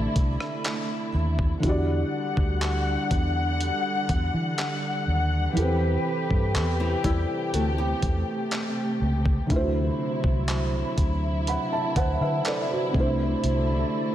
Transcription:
Already playing: felt piano C3 C4 E4 A4 D5, string section D3 A3 E4
0.16 fingered electric bass C2, kick, closed hi-hat
0.40 cross-stick
0.64 clap, closed hi-hat
1.14 fingered electric bass D#2
1.39 kick
1.60 fingered electric bass E2, felt piano D3 E4, string section D3 G3 F#5, kick, closed hi-hat
1.64 felt piano F#4 G4
1.69 felt piano D5
2.37 fingered electric bass D2, kick
2.62 clap, closed hi-hat
3.11 fingered electric bass E2, kick, closed hi-hat
3.61 closed hi-hat
4.09 fingered electric bass E2, kick, closed hi-hat
4.34 fingered electric bass E3
4.58 clap, closed hi-hat
5.08 fingered electric bass D#2
5.53 fingered electric bass E2, string section C3 G4 B4, felt piano E3 E4 G4, closed hi-hat
5.59 felt piano C4 A4 B4
6.31 fingered electric bass G2, kick
6.55 fingered electric bass E2, clap, closed hi-hat
6.80 nylon-string guitar E3 C4
7.04 fingered electric bass E2, nylon-string guitar G3 E4, kick, closed hi-hat
7.53 fingered electric bass D2, string section A3, nylon-string guitar A3 F#4, closed hi-hat
7.78 nylon-string guitar B3 G4
8.02 fingered electric bass E2, kick, closed hi-hat
8.51 clap, closed hi-hat
9.01 fingered electric bass C#2
9.26 kick
9.47 fingered electric bass D2, felt piano D3 A3, string section F#3, kick, closed hi-hat
9.51 string section E4, felt piano E4 F4
9.56 felt piano C5
9.60 felt piano F#4
10.24 fingered electric bass C2, kick
10.48 clap, closed hi-hat
10.98 fingered electric bass D2, kick, closed hi-hat
11.47 felt piano F#5 B5, closed hi-hat
11.72 felt piano E5 A5
11.96 fingered electric bass D2, felt piano C5 F#5, kick, closed hi-hat
12.21 fingered electric bass D3, felt piano B4 E5
12.45 felt piano A4 D5, clap, closed hi-hat
12.71 felt piano F#4 C5
12.91 fingered electric bass C2, felt piano C3 A3, string section D3 A3, kick
12.95 felt piano D4 E4
13.00 felt piano C5
13.44 fingered electric bass C2, closed hi-hat

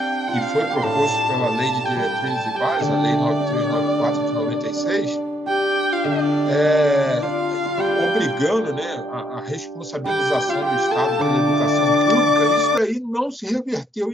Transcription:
Already playing: hammered dulcimer C4 D4 F4 G4, erhu G5
0.28 hammered dulcimer F4, erhu F5
0.70 hammered dulcimer G4
0.77 erhu C6
0.83 guzheng A2, hammered dulcimer A4, erhu A5
1.41 hammered dulcimer A4, erhu A5
1.83 hammered dulcimer G4, erhu G5
1.96 guzheng G3, hammered dulcimer G4, erhu G5
2.24 hammered dulcimer A4, erhu A5
2.55 hammered dulcimer G4, erhu G5
2.81 guzheng D3, hammered dulcimer D4, erhu D5
2.91 hammered dulcimer D4
2.98 hammered dulcimer D4
3.03 hammered dulcimer D4
3.11 guzheng A3, hammered dulcimer D4
3.20 hammered dulcimer D4
3.25 hammered dulcimer D4
3.34 hammered dulcimer D4
3.40 hammered dulcimer D4, guzheng D4
3.50 hammered dulcimer D4
3.57 hammered dulcimer D4
3.64 hammered dulcimer D4
3.69 hammered dulcimer D4, guzheng F4
3.79 hammered dulcimer D4
3.86 hammered dulcimer D4
3.92 hammered dulcimer D4
3.99 hammered dulcimer D4, guzheng A4
4.09 hammered dulcimer D4
4.15 hammered dulcimer D4
4.23 hammered dulcimer D4
4.30 hammered dulcimer D4
4.39 hammered dulcimer D4
4.46 hammered dulcimer D4
4.54 hammered dulcimer D4
4.62 hammered dulcimer D4
4.69 hammered dulcimer D4
4.76 hammered dulcimer D4
4.84 hammered dulcimer D4
4.92 hammered dulcimer D4
5.46 hammered dulcimer G4, xiao G4, erhu G5
5.92 xiao F4, erhu F5
6.05 guzheng D3, hammered dulcimer D4, xiao D4, erhu D5
6.64 hammered dulcimer D4, xiao D4, erhu D5
7.06 hammered dulcimer D4, xiao D4
7.22 xiao F4, hammered dulcimer F4, erhu F5
7.66 hammered dulcimer F4
7.78 guzheng G3, hammered dulcimer G4, xiao G4, erhu G5
10.04 guzheng G3, hammered dulcimer G4, xiao A4, erhu G5
10.10 xiao G4
10.49 xiao F4, hammered dulcimer F4, erhu F5
10.62 hammered dulcimer G4, xiao A4, erhu G5
10.68 xiao G4
10.91 hammered dulcimer A4, xiao A4, erhu A5
11.12 hammered dulcimer F5
11.19 guzheng D3, hammered dulcimer D5, xiao D5, erhu D6
11.49 guzheng A3
11.78 guzheng D4
12.07 guzheng F4
12.36 guzheng A4

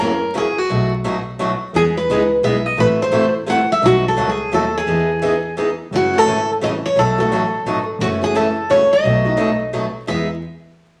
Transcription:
Already playing: double bass F#2, steel-string acoustic guitar A#4
0.00 steel-string acoustic guitar C#3 E3 A#3 C#4 F#4
0.34 steel-string acoustic guitar C#3 E3 A#3 C#4 F#4 G#4
0.58 steel-string acoustic guitar F#4
0.69 double bass B1, steel-string acoustic guitar B2 F#3 A3 D#4 F#4
1.04 steel-string acoustic guitar B2 F#3 A3 D#4 F#4
1.39 steel-string acoustic guitar B2 F#3 A3 D#4 F#4
1.73 double bass E2, steel-string acoustic guitar E3 G#3 B3 D#4 G#4
1.97 steel-string acoustic guitar B4
2.08 double bass C#2, steel-string acoustic guitar E3 G#3 B3 D#4 G#4
2.42 double bass B1, steel-string acoustic guitar E3 G#3 B3 D#4 G#4 E5
2.66 steel-string acoustic guitar D#5
2.77 double bass A1, steel-string acoustic guitar C3 E3 A3 E4 F#4 B4
3.02 steel-string acoustic guitar C5
3.11 steel-string acoustic guitar C3 E3 A3 E4 F#4
3.46 steel-string acoustic guitar C3 E3 A3 E4 F#4 F#5
3.72 steel-string acoustic guitar E5
3.82 double bass B1, steel-string acoustic guitar B2 F#3 A3 D#4 F#4
4.08 steel-string acoustic guitar A4
4.16 double bass C#2, steel-string acoustic guitar B2 F#3 A3 D#4 F#4
4.30 steel-string acoustic guitar G#4
4.52 double bass D#2, steel-string acoustic guitar B2 F#3 A3 D#4 F#4 A4
4.77 steel-string acoustic guitar G#4
4.86 double bass E2, steel-string acoustic guitar E3 B3 D#4 G#4
5.22 steel-string acoustic guitar E3 B3 D#4 G#4
5.57 steel-string acoustic guitar E3 B3 D#4 G#4
5.91 double bass F#1, steel-string acoustic guitar C#3 E3 A3 C#4 F#4
5.96 steel-string acoustic guitar F#4
6.14 steel-string acoustic guitar A3 C#4 F#4
6.18 steel-string acoustic guitar A4
6.26 double bass G#1, steel-string acoustic guitar C#3 E3 A3 C#4 F#4
6.60 double bass A1, steel-string acoustic guitar C#3 E3 A3 C#4 F#4 D#5
6.86 steel-string acoustic guitar C#5
6.96 double bass B1, steel-string acoustic guitar B2 F#3 A3 D#4 F#4 A4
7.18 steel-string acoustic guitar A3 D#4 F#4 A4
7.30 double bass A1, steel-string acoustic guitar B2 F#3 A3 D#4 F#4
7.64 double bass G#1, steel-string acoustic guitar B2 F#3 A3 D#4 F#4
7.99 double bass F#1, steel-string acoustic guitar C#3 E3 A3 C#4 F#4
8.22 steel-string acoustic guitar A3 C#4 F#4 G#4
8.35 steel-string acoustic guitar C#3 E3 A3 C#4 F#4 A4
8.70 steel-string acoustic guitar C#3 E3 A3 C#4 F#4 C#5
8.93 steel-string acoustic guitar D#5
9.03 double bass B1, steel-string acoustic guitar B2 F#3 A3 D#4 F#4
9.25 steel-string acoustic guitar A3 D#4 F#4
9.37 steel-string acoustic guitar B2 F#3 A3 D#4 F#4
9.73 steel-string acoustic guitar B2 F#3 A3 D#4 F#4
10.07 double bass E2, steel-string acoustic guitar E3 G#3 B3 D#4 G#4 E5

